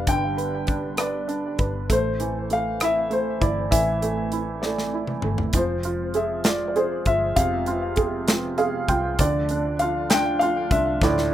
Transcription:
Already playing: analog synth pad G3 B3 D4, felt piano G3 D4 B4
0.07 fingered electric bass G1, felt piano D3, grand piano G5, kick, closed hi-hat
0.37 felt piano B4, closed hi-hat
0.67 felt piano D4, kick, closed hi-hat
0.97 felt piano B4, grand piano D5, cross-stick, closed hi-hat
1.28 felt piano D4, closed hi-hat
1.58 fingered electric bass G1, felt piano B4, kick, closed hi-hat
1.89 fingered electric bass A1, analog synth pad E3 A3 C4, felt piano A3, grand piano C5, kick, closed hi-hat
2.20 felt piano E3, closed hi-hat
2.50 felt piano A3, grand piano F5, closed hi-hat
2.80 felt piano E4, grand piano E5, cross-stick, closed hi-hat
3.10 felt piano A3, grand piano C5, closed hi-hat
3.41 fingered electric bass G1, felt piano E4, grand piano D5, kick, closed hi-hat
3.71 fingered electric bass A1, felt piano E3, grand piano E5, kick, closed hi-hat
4.02 felt piano A3, closed hi-hat
4.32 felt piano E4, closed hi-hat
4.62 felt piano A3, grand piano D5, snare
4.78 snare
4.94 felt piano E4
5.07 mid tom
5.22 fingered electric bass G1, felt piano A3, mid tom
5.38 floor tom
5.53 fingered electric bass F1, felt piano F3, analog synth pad F3 G#3, grand piano C5, kick, closed hi-hat
5.83 felt piano F4, closed hi-hat
6.14 felt piano G#4, grand piano E5, closed hi-hat
6.44 felt piano F4, grand piano D5, snare, closed hi-hat
6.68 grand piano D5
6.76 felt piano G#4, grand piano C5, closed hi-hat
7.06 fingered electric bass G1, felt piano F4, grand piano E5, kick, closed hi-hat
7.36 fingered electric bass F1, felt piano C3, analog synth pad B3, grand piano F5, kick, closed hi-hat
7.66 felt piano F4, closed hi-hat
7.96 felt piano G#4, kick, closed hi-hat
8.27 felt piano F4, snare, closed hi-hat
8.58 felt piano G#4 F5, closed hi-hat
8.88 fingered electric bass C2, felt piano F4 G5, kick, closed hi-hat
9.19 fingered electric bass D2, felt piano D3, analog synth pad F3 A3 D4, grand piano D5, kick, closed hi-hat
9.49 felt piano D4, closed hi-hat
9.79 felt piano F4, grand piano F5, closed hi-hat
10.10 felt piano D4, grand piano G5, snare, closed hi-hat
10.39 felt piano F4, grand piano F5, closed hi-hat
10.71 fingered electric bass C2, felt piano D4, grand piano E5, kick, closed hi-hat
11.01 fingered electric bass D2, felt piano A2, grand piano D5, kick, snare
11.18 snare

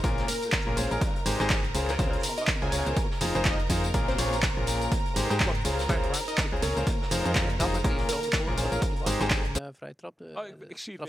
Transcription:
Already playing: string section A#4 A#5
0.04 fm bass A#1, grand piano A#2 C#4 F4 G#4 A#4, kick, closed hi-hat, tambourine
0.18 snare, closed hi-hat
0.28 digital synth lead A#4, closed hi-hat, open hi-hat, ride, tambourine
0.43 closed hi-hat, tambourine
0.52 kick, snare, clap, closed hi-hat, tambourine
0.67 fm bass A#1, grand piano A#2 C#4 F4 G#4 A#4
0.77 fm bass A#1, grand piano C#4 F4 G#4 C5, closed hi-hat, open hi-hat, ride, tambourine
0.91 fm bass A#1, grand piano C#4 F4 G#4 A#4, closed hi-hat, tambourine
1.01 kick, closed hi-hat, tambourine
1.16 closed hi-hat
1.26 fm bass G#1, grand piano G#3 D#4 G4 G#4 C5, closed hi-hat, open hi-hat, ride, tambourine
1.40 fm bass G#1, grand piano G#3 D#4 G4 G#4 C5, snare, closed hi-hat, tambourine
1.50 kick, snare, clap, closed hi-hat, tambourine
1.64 closed hi-hat
1.74 fm bass C#2, grand piano C#3 C#4 F4 G#4 C5, closed hi-hat, open hi-hat, ride, tambourine
1.88 snare, closed hi-hat, tambourine
1.99 fm bass C#2, grand piano C#3 C#4 F4 G#4 C5, kick, closed hi-hat, tambourine
2.13 closed hi-hat
2.23 closed hi-hat, open hi-hat, ride, tambourine
2.38 digital synth lead D#5, closed hi-hat, tambourine
2.47 kick, snare, clap, closed hi-hat, tambourine
2.62 fm bass C#2, grand piano C#3 C#4 F4 G#4 C5, digital synth lead G#5
2.72 fm bass C#2, grand piano C#4 F4 G#4 C#5, closed hi-hat, open hi-hat, ride, tambourine
2.86 fm bass C#2, grand piano C#4 F4 G#4 C5, closed hi-hat, tambourine
2.96 kick, closed hi-hat, tambourine
3.11 snare
3.21 fm bass F1, grand piano F3 D#4 F4 G#4 C5, closed hi-hat, open hi-hat, ride, tambourine
3.35 fm bass F1, grand piano F3 D#4 F4 G#4 C5, closed hi-hat, tambourine
3.45 digital synth lead D#5, kick, snare, clap, closed hi-hat, tambourine
3.60 closed hi-hat
3.70 fm bass F2, grand piano D#4 F4 G#4 C5, kick, closed hi-hat, open hi-hat, ride, tambourine
3.84 closed hi-hat, tambourine
3.94 fm bass A#1, grand piano A#2 C#4 F4 G#4 A#4, kick, closed hi-hat, tambourine
4.08 digital synth lead C5, snare, closed hi-hat
4.18 fm bass A#1, grand piano A#2 C#4 F4 G#4 C#5, closed hi-hat, open hi-hat, ride, tambourine
4.33 closed hi-hat, tambourine
4.43 kick, snare, clap, closed hi-hat, tambourine
4.57 fm bass A#1, grand piano A#2 C#4 F4 G#4 A#4
4.66 closed hi-hat, open hi-hat, ride, tambourine
4.82 closed hi-hat, tambourine
4.92 kick, closed hi-hat, tambourine
5.06 closed hi-hat
5.16 fm bass G#1, grand piano G#3 D#4 G4 G#4 C5, closed hi-hat, open hi-hat, ride, tambourine
5.30 fm bass G#2, grand piano G#3 D#4 G4 G#4 C5, snare, closed hi-hat, tambourine
5.40 kick, snare, clap, closed hi-hat, tambourine
5.55 closed hi-hat
5.65 fm bass C#2, grand piano C#3 C#4 F4 G#4 C5, closed hi-hat, open hi-hat, ride, tambourine
5.79 snare, closed hi-hat, tambourine
5.89 fm bass C#2, grand piano C#3 C#4 F4 G#4 C5, kick, closed hi-hat, tambourine
6.03 closed hi-hat
6.14 closed hi-hat, open hi-hat, ride, tambourine
6.28 digital synth lead D#5, closed hi-hat, tambourine
6.37 kick, snare, clap, closed hi-hat, tambourine
6.52 fm bass C#2, grand piano C#3 C#4 F4 G#4 C5
6.62 fm bass C#2, grand piano C#4 F4 G#4 C#5, digital synth lead A#4, closed hi-hat, open hi-hat, ride, tambourine
6.77 fm bass C#2, grand piano C#4 F4 G#4 C5, closed hi-hat, tambourine
6.87 kick, closed hi-hat, tambourine
7.02 snare
7.11 fm bass F1, grand piano F3 D#4 F4 G#4 C5, closed hi-hat, open hi-hat, ride, tambourine
7.25 fm bass F2, grand piano F3 D#4 F4 G#4 C5, closed hi-hat, tambourine
7.35 kick, snare, clap, closed hi-hat, tambourine
7.50 closed hi-hat
7.60 fm bass F1, grand piano D#4 F4 G#4 C5, kick, closed hi-hat, open hi-hat, ride, tambourine
7.74 closed hi-hat, tambourine
7.84 fm bass A#1, grand piano A#2 C#4 F4 G#4 A#4, kick, closed hi-hat, tambourine
7.98 snare, closed hi-hat
8.09 digital synth lead A#4, closed hi-hat, open hi-hat, ride, tambourine
8.23 closed hi-hat, tambourine
8.33 kick, snare, clap, closed hi-hat, tambourine
8.47 fm bass A#1, grand piano A#2 C#4 F4 G#4 A#4
8.57 fm bass A#1, grand piano C#4 F4 G#4 C5, closed hi-hat, open hi-hat, ride, tambourine
8.72 fm bass A#1, grand piano C#4 F4 G#4 A#4, closed hi-hat, tambourine
8.81 kick, closed hi-hat, tambourine
8.96 closed hi-hat
9.06 fm bass G#1, grand piano G#3 D#4 G4 G#4 C5, closed hi-hat, open hi-hat, ride, tambourine
9.21 fm bass G#1, grand piano G#3 D#4 G4 G#4 C5, snare, closed hi-hat, tambourine
9.30 kick, snare, clap, closed hi-hat, tambourine
9.45 closed hi-hat
9.55 fm bass C#2, grand piano C#3 C#4 F4 G#4 C5, closed hi-hat, open hi-hat, ride, tambourine

